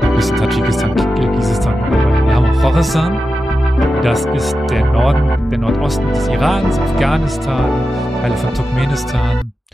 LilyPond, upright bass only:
\new Staff \with { instrumentName = "Upright bass" } { \clef bass \time 6/8 \key g \major \tempo 4. = 64 b,,4. g,,4 b,,8 | c,4. b,,4 c,8 | d,4. c,4 fis,,8 | g,,4. fis,,4 a,,8 |
b,,4. a,,4 b,,8 | }